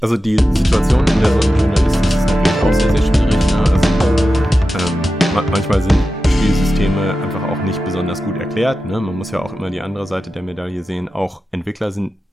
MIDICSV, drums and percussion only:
0, 0, Header, 1, 2, 480
1, 0, Start_track
1, 0, Key_signature, -1, "minor"
1, 0, Tempo, 344828
1, 532, Time_signature, 4, 2, 24, 8
1, 15721, End_track
2, 0, Start_track
2, 0, Title_t, "Drums"
2, 533, Note_on_c, 9, 36, 120
2, 535, Note_on_c, 9, 42, 81
2, 673, Note_off_c, 9, 36, 0
2, 674, Note_off_c, 9, 42, 0
2, 775, Note_on_c, 9, 42, 69
2, 775, Note_on_c, 9, 45, 54
2, 904, Note_on_c, 9, 46, 66
2, 909, Note_on_c, 9, 36, 61
2, 914, Note_off_c, 9, 42, 0
2, 914, Note_off_c, 9, 45, 0
2, 1011, Note_on_c, 9, 42, 81
2, 1011, Note_on_c, 9, 45, 80
2, 1043, Note_off_c, 9, 46, 0
2, 1048, Note_off_c, 9, 36, 0
2, 1150, Note_off_c, 9, 42, 0
2, 1150, Note_off_c, 9, 45, 0
2, 1253, Note_on_c, 9, 42, 66
2, 1255, Note_on_c, 9, 36, 106
2, 1388, Note_on_c, 9, 45, 56
2, 1392, Note_off_c, 9, 42, 0
2, 1394, Note_off_c, 9, 36, 0
2, 1493, Note_on_c, 9, 38, 117
2, 1493, Note_on_c, 9, 42, 80
2, 1527, Note_off_c, 9, 45, 0
2, 1628, Note_on_c, 9, 45, 83
2, 1632, Note_off_c, 9, 38, 0
2, 1632, Note_off_c, 9, 42, 0
2, 1733, Note_on_c, 9, 46, 65
2, 1767, Note_off_c, 9, 45, 0
2, 1872, Note_off_c, 9, 46, 0
2, 1972, Note_on_c, 9, 42, 85
2, 1972, Note_on_c, 9, 45, 25
2, 2013, Note_off_c, 9, 45, 0
2, 2013, Note_on_c, 9, 45, 29
2, 2049, Note_off_c, 9, 45, 0
2, 2049, Note_on_c, 9, 45, 33
2, 2091, Note_off_c, 9, 45, 0
2, 2091, Note_on_c, 9, 45, 37
2, 2112, Note_off_c, 9, 42, 0
2, 2125, Note_off_c, 9, 45, 0
2, 2125, Note_on_c, 9, 45, 41
2, 2158, Note_off_c, 9, 45, 0
2, 2158, Note_on_c, 9, 45, 47
2, 2184, Note_off_c, 9, 45, 0
2, 2184, Note_on_c, 9, 45, 49
2, 2213, Note_off_c, 9, 45, 0
2, 2213, Note_on_c, 9, 42, 38
2, 2213, Note_on_c, 9, 45, 82
2, 2352, Note_off_c, 9, 42, 0
2, 2352, Note_off_c, 9, 45, 0
2, 2455, Note_on_c, 9, 42, 85
2, 2456, Note_on_c, 9, 36, 124
2, 2588, Note_on_c, 9, 45, 53
2, 2594, Note_off_c, 9, 42, 0
2, 2595, Note_off_c, 9, 36, 0
2, 2693, Note_on_c, 9, 42, 66
2, 2727, Note_off_c, 9, 45, 0
2, 2830, Note_on_c, 9, 45, 82
2, 2830, Note_on_c, 9, 46, 65
2, 2832, Note_off_c, 9, 42, 0
2, 2934, Note_on_c, 9, 42, 84
2, 2969, Note_off_c, 9, 45, 0
2, 2969, Note_off_c, 9, 46, 0
2, 3073, Note_off_c, 9, 42, 0
2, 3173, Note_on_c, 9, 42, 65
2, 3173, Note_on_c, 9, 45, 51
2, 3312, Note_off_c, 9, 42, 0
2, 3312, Note_off_c, 9, 45, 0
2, 3414, Note_on_c, 9, 38, 121
2, 3414, Note_on_c, 9, 42, 81
2, 3414, Note_on_c, 9, 45, 77
2, 3553, Note_off_c, 9, 38, 0
2, 3553, Note_off_c, 9, 42, 0
2, 3553, Note_off_c, 9, 45, 0
2, 3788, Note_on_c, 9, 45, 55
2, 3892, Note_on_c, 9, 42, 84
2, 3928, Note_off_c, 9, 45, 0
2, 4028, Note_on_c, 9, 45, 82
2, 4032, Note_off_c, 9, 42, 0
2, 4134, Note_on_c, 9, 36, 68
2, 4135, Note_on_c, 9, 42, 38
2, 4167, Note_off_c, 9, 45, 0
2, 4274, Note_off_c, 9, 36, 0
2, 4274, Note_off_c, 9, 42, 0
2, 4373, Note_on_c, 9, 36, 127
2, 4374, Note_on_c, 9, 42, 81
2, 4374, Note_on_c, 9, 45, 52
2, 4513, Note_off_c, 9, 36, 0
2, 4513, Note_off_c, 9, 42, 0
2, 4513, Note_off_c, 9, 45, 0
2, 4612, Note_on_c, 9, 42, 68
2, 4612, Note_on_c, 9, 45, 78
2, 4746, Note_on_c, 9, 46, 66
2, 4749, Note_on_c, 9, 36, 65
2, 4751, Note_off_c, 9, 42, 0
2, 4751, Note_off_c, 9, 45, 0
2, 4850, Note_on_c, 9, 42, 83
2, 4885, Note_off_c, 9, 46, 0
2, 4888, Note_off_c, 9, 36, 0
2, 4986, Note_on_c, 9, 45, 51
2, 4989, Note_off_c, 9, 42, 0
2, 5092, Note_on_c, 9, 42, 62
2, 5095, Note_on_c, 9, 36, 112
2, 5125, Note_off_c, 9, 45, 0
2, 5225, Note_on_c, 9, 45, 78
2, 5231, Note_off_c, 9, 42, 0
2, 5234, Note_off_c, 9, 36, 0
2, 5333, Note_on_c, 9, 38, 120
2, 5333, Note_on_c, 9, 42, 79
2, 5364, Note_off_c, 9, 45, 0
2, 5472, Note_off_c, 9, 38, 0
2, 5472, Note_off_c, 9, 42, 0
2, 5572, Note_on_c, 9, 45, 51
2, 5572, Note_on_c, 9, 46, 62
2, 5711, Note_off_c, 9, 45, 0
2, 5711, Note_off_c, 9, 46, 0
2, 5814, Note_on_c, 9, 42, 83
2, 5814, Note_on_c, 9, 45, 78
2, 5953, Note_off_c, 9, 42, 0
2, 5953, Note_off_c, 9, 45, 0
2, 6051, Note_on_c, 9, 42, 38
2, 6189, Note_on_c, 9, 45, 52
2, 6190, Note_off_c, 9, 42, 0
2, 6291, Note_on_c, 9, 42, 78
2, 6297, Note_on_c, 9, 36, 127
2, 6328, Note_off_c, 9, 45, 0
2, 6427, Note_on_c, 9, 45, 77
2, 6430, Note_off_c, 9, 42, 0
2, 6436, Note_off_c, 9, 36, 0
2, 6533, Note_on_c, 9, 42, 66
2, 6566, Note_off_c, 9, 45, 0
2, 6669, Note_on_c, 9, 46, 67
2, 6673, Note_off_c, 9, 42, 0
2, 6775, Note_on_c, 9, 42, 78
2, 6775, Note_on_c, 9, 45, 50
2, 6808, Note_off_c, 9, 46, 0
2, 6914, Note_off_c, 9, 42, 0
2, 6914, Note_off_c, 9, 45, 0
2, 7016, Note_on_c, 9, 42, 62
2, 7016, Note_on_c, 9, 45, 75
2, 7155, Note_off_c, 9, 42, 0
2, 7155, Note_off_c, 9, 45, 0
2, 7251, Note_on_c, 9, 38, 123
2, 7251, Note_on_c, 9, 42, 76
2, 7385, Note_on_c, 9, 45, 52
2, 7390, Note_off_c, 9, 38, 0
2, 7390, Note_off_c, 9, 42, 0
2, 7524, Note_off_c, 9, 45, 0
2, 7626, Note_on_c, 9, 45, 78
2, 7730, Note_on_c, 9, 42, 78
2, 7765, Note_off_c, 9, 45, 0
2, 7869, Note_off_c, 9, 42, 0
2, 7972, Note_on_c, 9, 42, 36
2, 7972, Note_on_c, 9, 45, 49
2, 7973, Note_on_c, 9, 36, 65
2, 8111, Note_off_c, 9, 42, 0
2, 8111, Note_off_c, 9, 45, 0
2, 8112, Note_off_c, 9, 36, 0
2, 8210, Note_on_c, 9, 38, 89
2, 8213, Note_on_c, 9, 36, 118
2, 8350, Note_off_c, 9, 38, 0
2, 8352, Note_off_c, 9, 36, 0
2, 8691, Note_on_c, 9, 49, 86
2, 8693, Note_on_c, 9, 36, 113
2, 8830, Note_off_c, 9, 49, 0
2, 8832, Note_off_c, 9, 36, 0
2, 15721, End_track
0, 0, End_of_file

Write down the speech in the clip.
Also die Situation, in der so ein Journalist ist, ist natürlich auch sehr, sehr schwierig. Ne? Also du, ähm, ma manchmal sind Spielsysteme einfach auch nicht besonders gut erklärt. Ne? Man muss ja auch immer die andere Seite der Medaille sehen. Auch Entwickler sind